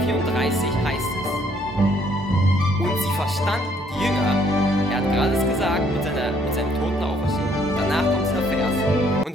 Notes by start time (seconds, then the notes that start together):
Already playing: F#1 F#2 B3 D4 F#4 A4
0.18 A3 C#4 F#4 A4 A5
0.46 B5
0.71 A1 A2 C6
1.25 A3 D4 F#4 D5
1.52 A5
1.78 G1 G2 B3 D4 G4 D5 B5
2.31 F#1 F#2 C6
2.59 D6
2.85 A3 D4 A4 D5 B5
3.13 A5
3.39 A3 D4 A4 D5 C6
3.91 G1 G2 B3 D4 G4 D5 B5
4.21 F#5
4.46 B3 D4 G4 D5 G5
5.00 C2 G3 E4 G4 C5 F#5
5.30 E5
5.55 D2 D3 D4 F#4 A4 E5
6.13 D3 D4 F#4 A4 D5
6.41 C5
6.68 D5
7.23 G1 G2 D4 A4 D5 A5
7.52 G5
7.78 B3 G4 E5
8.05 D5
8.32 C4 A4 C5 E5
8.59 A4
8.85 G2 B3 B4 D5
9.13 C5